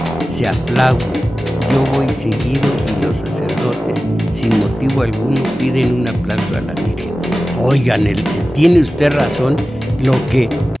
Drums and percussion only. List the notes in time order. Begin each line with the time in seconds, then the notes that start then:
0.06 cabasa
0.20 closed hi-hat, low bongo
0.44 closed hi-hat
0.52 kick, cabasa
0.67 closed hi-hat
0.76 snare
0.91 kick, closed hi-hat
1.00 cabasa
1.15 closed hi-hat, low bongo
1.23 kick
1.38 closed hi-hat
1.46 cabasa
1.62 closed hi-hat
1.70 snare
1.86 closed hi-hat
1.94 cabasa
2.08 kick, closed hi-hat, low bongo
2.32 closed hi-hat
2.40 kick, cabasa
2.55 closed hi-hat
2.63 snare
2.78 kick, closed hi-hat
2.87 cabasa
3.02 closed hi-hat, low bongo
3.11 kick
3.26 closed hi-hat
3.49 closed hi-hat
3.57 snare
3.72 closed hi-hat
3.96 closed hi-hat, low bongo
4.19 closed hi-hat
4.28 kick
4.43 closed hi-hat
4.51 snare
4.66 kick
4.90 closed hi-hat
4.98 kick
5.13 closed hi-hat
5.36 closed hi-hat
5.45 snare
5.60 closed hi-hat
5.83 kick, closed hi-hat, low bongo
6.07 closed hi-hat
6.15 kick
6.30 closed hi-hat
6.38 snare
6.53 kick, closed hi-hat
6.77 closed hi-hat, low bongo
6.85 kick
7.00 closed hi-hat
7.24 closed hi-hat
7.32 snare
7.47 closed hi-hat
7.71 closed hi-hat, low bongo
7.94 closed hi-hat
8.02 kick
8.17 closed hi-hat
8.26 snare
8.41 kick
8.64 closed hi-hat
8.72 kick
8.88 closed hi-hat
9.11 closed hi-hat
9.19 snare
9.35 closed hi-hat
9.58 kick, closed hi-hat, low bongo
9.82 closed hi-hat
9.90 kick
10.05 closed hi-hat
10.13 snare
10.28 kick, closed hi-hat
10.51 closed hi-hat, low bongo
10.60 kick